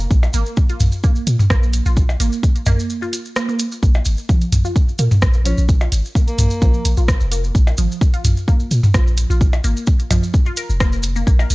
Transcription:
0.11 A#1, kick, maracas
0.23 percussion blips, maracas
0.33 G#1 A#3, closed hi-hat, maracas
0.46 maracas
0.57 kick, maracas
0.69 F4, closed hi-hat, maracas
0.80 A#1, closed hi-hat, mid tom, maracas
0.92 maracas
1.03 A#3, kick, maracas
1.16 maracas
1.27 A#2, closed hi-hat, maracas
1.39 mid tom, maracas
1.50 A#1 A#3, kick, cross-stick, maracas
1.63 maracas
1.73 closed hi-hat, maracas
1.86 A#1 F4, maracas
1.97 kick, maracas
2.09 percussion blips, maracas
2.20 G#1 A#3, closed hi-hat, maracas
2.33 maracas
2.43 kick, maracas
2.56 closed hi-hat, maracas
2.66 A#1 A#3, closed hi-hat, mid tom, percussion blips, maracas
2.80 maracas
2.90 maracas
3.02 F4, maracas
3.13 closed hi-hat, maracas
3.25 maracas
3.36 A#3, cross-stick, maracas
3.49 A#3, maracas
3.59 closed hi-hat, maracas
3.72 maracas
3.83 A#1 A#3, kick, maracas
3.94 percussion blips, maracas
4.05 G#1, closed hi-hat, maracas
4.18 maracas
4.29 F3, kick, maracas
4.41 closed hi-hat, maracas
4.52 A#1, closed hi-hat, mid tom, maracas
4.65 F4, maracas
4.76 kick, maracas
4.89 maracas
4.98 A#2 A#3, closed hi-hat, maracas
5.11 mid tom, maracas
5.22 A#1, kick, cross-stick, maracas
5.34 maracas
5.45 F3 C#4, closed hi-hat, maracas
5.58 A#1, maracas
5.69 kick, maracas
5.81 F4, percussion blips, maracas
5.92 G#1, closed hi-hat, maracas
6.05 maracas
6.15 A#3, kick, maracas
6.28 A#3, closed hi-hat, maracas
6.38 A#1, closed hi-hat, mid tom, maracas
6.50 maracas
6.62 A#1 F3, kick, maracas
6.74 maracas
6.85 A#1, closed hi-hat, maracas
6.97 A#1 F4, maracas
7.08 kick, cross-stick, maracas
7.20 F1, maracas
7.32 A#3, closed hi-hat, maracas
7.44 maracas
7.55 A#1, kick, maracas
7.67 percussion blips, maracas
7.78 G#1 F3, closed hi-hat, maracas
7.92 maracas
8.01 kick, maracas
8.14 F4, closed hi-hat, maracas
8.25 A#1, closed hi-hat, mid tom, maracas
8.37 maracas
8.48 A#3, kick, maracas
8.60 maracas
8.71 A#2, closed hi-hat, maracas
8.83 mid tom, maracas
8.94 A#1 F3, kick, cross-stick, maracas
9.07 maracas
9.17 closed hi-hat, maracas
9.30 A#1 F4, maracas
9.41 kick, maracas
9.53 percussion blips, maracas
9.64 G#1 A#3, closed hi-hat, maracas
9.77 maracas
9.87 kick, maracas
10.00 closed hi-hat, maracas
10.11 A#1 F3, closed hi-hat, mid tom, percussion blips, maracas
10.23 maracas
10.34 kick, maracas
10.46 F4, maracas
10.57 A#4, closed hi-hat, maracas
10.70 F1, maracas
10.80 A#3, kick, cross-stick, maracas
10.93 maracas
11.03 closed hi-hat, maracas
11.16 A#3, maracas
11.27 A#1 A#3, kick, maracas
11.39 A#4, percussion blips, maracas
11.50 G#1, closed hi-hat, maracas

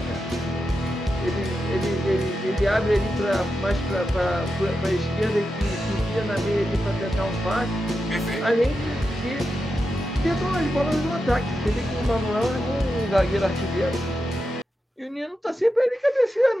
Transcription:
Already playing: E1 E2 B2 E3 G#3 B3 E4 G#4 B4 E5 G#5 E6
0.12 snare, tambourine
0.29 E1 E3 G#3 B3 E4, snare, ride, tambourine
0.68 G#3 B3 E4 G#4, kick, ride
0.87 tambourine
1.06 E1 E2 B2 E3 G#3 B3 E4, kick, ride, tambourine
1.24 snare, tambourine
1.44 E3 G#3 B3 E4, ride, tambourine
1.81 E3 G#3 B3 E4, snare, ride, tambourine
2.19 G#3 B3 E4 G#4, ride, tambourine
2.56 E1 E2 B2 E3 G#3 B3, kick, ride, tambourine
2.60 E4
2.76 tambourine
2.94 B3 E4 G#4, kick, ride, tambourine
2.99 G#3
3.14 snare, tambourine
3.32 E1 E3 G#3 B3, snare, ride, tambourine
3.37 E4
3.52 tambourine
3.71 G#3 B3 E4 G#4, kick, ride
3.90 tambourine
4.09 E1 E2 B2 E3 G#3 B3 E4, kick, ride, tambourine
4.28 tambourine
4.46 E3 B3 E4, ride, tambourine
4.50 G#3
4.84 E3 G#3 B3 E4, snare, ride, tambourine
5.22 G#3 B3 E4 G#4, ride, tambourine
5.59 A1 A2 E3 A3 C#4 E4 C#5 A5, kick, tambourine, crash
5.80 tambourine
5.98 A3 C#4 E4 A4, kick, ride, tambourine
6.18 tambourine
6.36 A1 E3 A3 C#4 E4, snare, ride, tambourine
6.56 tambourine
6.74 A3 C#4 E4 A4, kick, ride
7.11 A1 A2 E3 A3 C#4 E4, kick, ride, tambourine
7.32 snare, tambourine
7.50 E3 A3 C#4 E4, ride
7.88 E3 A3 C#4 E4, snare, ride, tambourine
8.26 A3 C#4 E4 A4, ride, tambourine
8.63 F#1 F#2 C#3 F#3 A3 C#4 F#4 F#5 G#5 C#6, kick, ride, tambourine
8.83 tambourine
9.01 A3 C#4 F#4 G#4, kick, ride, tambourine
9.21 tambourine
9.39 F#1 F#3 A3 C#4 F#4, snare, ride, tambourine
9.60 tambourine
9.77 A3 C#4 F#4 G#4, kick, ride, tambourine
9.97 tambourine
10.14 F#1 F#2 C#3 F#3 A3 C#4 F#4, kick, ride, tambourine
10.34 snare, tambourine
10.52 F#3 A3 C#4 F#4, ride, tambourine
10.72 tambourine
10.91 F#3 A3 C#4 F#4, snare, ride, tambourine
11.29 F#1 A3 C#4 F#4 G#4, kick, ride, tambourine
11.48 E1, tambourine
11.66 E1 E2 B2 E3 G#3 B3 E4 B4 E5 E6, kick, tambourine, crash
11.85 tambourine
12.03 B3 E4 G#4, kick, ride, tambourine
12.07 G#3
12.23 tambourine
12.41 E1 E3 G#3 B3, snare, ride, tambourine
12.46 E4
12.61 tambourine
12.80 G#3 B3 E4 G#4, kick, ride
12.99 tambourine
13.17 E1 E2 B2 E3 G#3 B3 E4, kick, ride, tambourine
13.36 snare, tambourine
13.55 E3 G#3 B3 E4, ride, tambourine
13.92 E3 G#3 B3 E4, snare, ride, tambourine
14.30 G#3 B3 E4 G#4, ride, tambourine

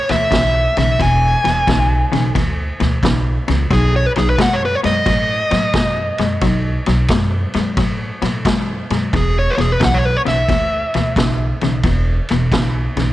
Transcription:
0.09 D2 E2 B2 E5, snare, ride
0.31 B1 E2 C#3, kick, snare, ride
0.77 B1 E2 C#3 E5, snare, ride
0.99 E1 E2 B2 G#5, kick, snare, ride
1.44 E1 E2 B2, snare, ride
1.67 B1 E2 C#3, kick, snare, ride
2.12 B1 E2 C#3, snare, ride
2.35 D2 E2 B2, kick, snare, ride
2.80 D2 E2 B2, snare, ride
3.03 B1 E2 C#3, kick, snare, ride
3.48 C#2 E2 C#3, snare, ride
3.71 B1 B2 F#3 G#4, kick, snare, ride
3.96 C#5
4.06 B4
4.16 B1 B2 F#3 G#4, snare, ride
4.30 B4
4.38 F#2 B2 G#3 F#5, kick, snare, ride
4.53 C#5
4.65 B4
4.75 C#5
4.84 F#2 B2 G#3 D#5, snare, ride
5.06 A2 B2 F#3, kick, snare, ride
5.51 A2 B2 F#3, snare, ride
5.73 F#2 B2 G#3, kick, snare, ride
6.18 F#2 B2 G#3, snare, ride
6.41 B1 B2 F#3, kick, snare, ride
6.86 B1 B2 F#3, snare, ride
7.08 F#2 B2 G#3, kick, snare, ride
7.54 F#2 B2 G#3, snare, ride
7.77 A2 B2 F#3, kick, snare, ride
8.22 A2 B2 F#3, snare, ride
8.45 F#2 B2 G#3, kick, snare, ride
8.90 F#2 B2 G#3, snare, ride
9.13 E1 E2 B2 G#4, kick, snare, ride
9.39 C#5
9.50 B4
9.58 E1 E2 B2 G#4, snare, ride
9.72 B4
9.80 B1 E2 C#3, kick, snare, ride
9.84 F#5
9.94 C#5
10.05 B4
10.17 C#5
10.25 B1 E2 C#3 E5, snare, ride
10.48 D2 E2 B2, kick, snare, ride
10.94 D2 E2 B2, snare, ride
11.16 B1 E2 C#3, kick, snare, ride
11.61 B1 E2 C#3, snare, ride
11.83 E1 E2 B2, kick, snare, ride
12.29 E1 E2 B2, snare, ride
12.52 B1 E2 C#3, kick, snare, ride
12.96 B1 E2 C#3, snare, ride

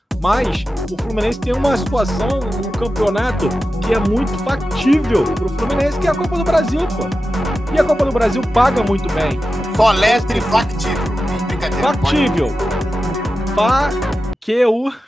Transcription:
0.11 F#3 C#4 F#4, kick, closed hi-hat
0.20 G3 F#4 F#5, open hi-hat
0.33 F#1 G3, open hi-hat
0.44 F#1 F#3, closed hi-hat
0.55 F#3, kick, closed hi-hat
0.64 F#1 E3 C#6, closed hi-hat
0.77 F#4, open hi-hat
0.88 F#3, closed hi-hat
0.99 F#1 G3, kick, closed hi-hat
1.10 G3, closed hi-hat
1.21 F#1 F#3, open hi-hat
1.32 F#3, closed hi-hat
1.42 E3, kick, closed hi-hat
1.54 F#2 F#4, closed hi-hat
1.64 F#1 F#3, open hi-hat
1.76 G3, closed hi-hat
1.86 G3, kick, closed hi-hat
1.98 F#3, closed hi-hat
2.08 F#1 F#3, open hi-hat
2.19 F#1 E3, closed hi-hat
2.30 F#4, kick, closed hi-hat
2.41 F#1 F#3, closed hi-hat
2.52 G3, open hi-hat
2.63 G3, closed hi-hat
2.74 F#1 F#3, kick, closed hi-hat
2.85 F#3, closed hi-hat
2.96 F#1 E3, open hi-hat
3.07 F#4, closed hi-hat
3.18 F#3, kick, closed hi-hat
3.29 F#2 G3, closed hi-hat
3.40 F#1 G3, open hi-hat
3.51 F#3, closed hi-hat
3.61 F#3, kick, closed hi-hat
3.73 E3, open hi-hat
3.83 F#1 F#4, open hi-hat
3.95 F#1 F#3, closed hi-hat
4.05 G3, kick, closed hi-hat
4.17 F#1 G3, closed hi-hat
4.27 F#3, open hi-hat
4.39 F#3, closed hi-hat
4.49 F#1 E3, kick, closed hi-hat
4.60 F#4, closed hi-hat
4.71 F#1 F#3, open hi-hat
4.82 G3, closed hi-hat
4.93 G3, kick, closed hi-hat
5.04 F#2 F#3, closed hi-hat
5.15 F#1 F#3, open hi-hat
5.26 E3, closed hi-hat
5.37 F#4, kick, closed hi-hat
5.48 F#3, closed hi-hat
5.59 F#1 G3, open hi-hat
5.70 F#1 G3, closed hi-hat
5.80 F#3, kick, closed hi-hat
5.92 F#1 F#3, closed hi-hat
6.02 E3, open hi-hat
6.14 F#4, closed hi-hat
6.24 F#3, kick, closed hi-hat
6.36 G3, closed hi-hat
6.46 F#1 F#3, open hi-hat
6.57 A3, closed hi-hat
6.68 F#3, kick, closed hi-hat
6.79 F#1 F#3, closed hi-hat
6.90 G3, open hi-hat
7.01 F#3, closed hi-hat
7.12 F#3, kick, closed hi-hat
7.23 G3, open hi-hat
7.34 F#1 G3, open hi-hat
7.45 F#1 F#3, closed hi-hat
7.56 F#3, kick, closed hi-hat
7.65 F#1 E3 B5, closed hi-hat
7.77 F#4, open hi-hat
7.89 F#3, closed hi-hat
7.99 F#1 G3, kick, closed hi-hat
8.11 G3, closed hi-hat
8.21 F#1 F#3, open hi-hat
8.33 F#3, closed hi-hat
8.43 E3, kick, closed hi-hat
8.54 F#2 F#4, closed hi-hat
8.65 F#1 F#3, open hi-hat
8.76 G3, closed hi-hat
8.87 G3, kick, closed hi-hat
8.98 F#3, closed hi-hat
9.09 F#1 F#3, open hi-hat
9.20 F#1 E3, closed hi-hat
9.31 F#4, kick, closed hi-hat
9.42 F#1 F#3, closed hi-hat
9.53 G3, open hi-hat
9.64 G3, closed hi-hat
9.75 F#1 F#3, kick, closed hi-hat
9.86 F#3, closed hi-hat
9.96 F#1 E3, open hi-hat
10.08 F#4, closed hi-hat
10.18 F#3, kick, closed hi-hat
10.30 F#2 G3, closed hi-hat
10.40 F#1 G3, open hi-hat
10.52 F#3, closed hi-hat
10.62 F#3, kick, closed hi-hat
10.74 E3, open hi-hat
10.84 F#1 F#4, open hi-hat
10.95 F#1 F#3, closed hi-hat
11.06 G3, kick, closed hi-hat
11.17 F#1 G3, closed hi-hat
11.28 F#3, open hi-hat
11.39 F#3, closed hi-hat
11.50 F#1 E3, kick, closed hi-hat
11.61 F#4, closed hi-hat
11.72 F#1 F#3, open hi-hat
11.83 G3, closed hi-hat
11.94 G3, kick, closed hi-hat
12.05 F#2 F#3, closed hi-hat
12.16 F#1 F#3, open hi-hat
12.27 E3, closed hi-hat
12.37 F#4, kick, closed hi-hat
12.49 F#3, open hi-hat
12.59 F#1 G3, open hi-hat
12.71 F#1 G3, closed hi-hat
12.81 F#3, kick, closed hi-hat
12.93 F#1 F#3, closed hi-hat
13.03 E3, open hi-hat
13.14 F#4, closed hi-hat
13.25 F#1 F#3, kick, closed hi-hat
13.36 G3, open hi-hat
13.47 G3, open hi-hat
13.58 F#3, closed hi-hat
13.69 F#3, kick, closed hi-hat
13.80 F#1 E3, closed hi-hat
13.91 F#4, open hi-hat
14.02 A1 F#3, closed hi-hat
14.13 F#3, kick, closed hi-hat
14.24 G3, open hi-hat

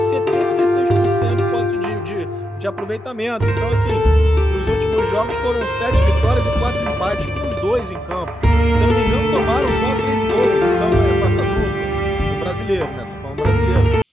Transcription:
Already playing: F4 G4 A4
0.12 darbuka ka
0.27 G4, darbuka tek
0.33 F4
0.41 G4
0.51 G4
0.59 F4
0.75 darbuka ka
0.90 G4, darbuka dum
0.96 F4
1.04 G4
1.22 darbuka dum
1.29 F4
1.38 G4
1.53 darbuka ka
1.84 darbuka tek
1.99 darbuka ka
2.62 darbuka ka
2.78 darbuka tek
3.26 darbuka ka
3.40 D2 A#4, darbuka dum
3.48 C5
3.55 A#4
3.72 darbuka dum
3.87 A4
4.03 D2, darbuka ka
4.37 G4
4.50 darbuka ka
4.66 D3 A4
4.92 C5
4.98 A#4
5.14 darbuka ka
5.29 A#4, darbuka tek
5.61 C5
5.77 darbuka ka
5.91 D2 D5, darbuka dum
6.02 D5
6.08 D5
6.17 D5
6.23 D5, darbuka dum
6.30 D5
6.39 D5
6.45 D5
6.53 D2 D5, darbuka ka
6.61 D5
6.67 D5, darbuka ka
6.75 D5
6.83 D5, darbuka tek
6.90 D5
6.97 D5
7.06 D5
7.13 D5
7.18 D3 D5, darbuka ka
7.28 D5
7.33 D5, darbuka ka
7.44 D5
7.51 D5
7.57 D5
7.79 darbuka tek
7.95 darbuka ka
8.11 darbuka tek
8.28 darbuka ka
8.43 D2 A#3 A#4, darbuka dum
8.52 A4
8.58 A#4
8.75 darbuka dum
8.84 A#4
8.89 A3 A4
9.06 D2, darbuka ka
9.35 G4, darbuka tek
9.53 darbuka ka
9.62 A#3 A#4
9.67 D3 A3 A4
9.94 A#4
9.99 A3 A4
10.16 darbuka ka
10.29 G3 G4, darbuka tek
10.38 A4
10.43 G4
10.61 F3 F4
10.92 D2 G3 G4, darbuka dum
11.24 darbuka dum
11.39 G3 G4
11.55 D2, darbuka ka
12.03 darbuka ka
12.19 D3
12.66 darbuka ka
12.81 darbuka tek
13.29 darbuka ka
13.38 A4
13.44 D2 A#3 A#4, darbuka dum
13.76 darbuka dum
13.86 A#4
13.91 A3 A4

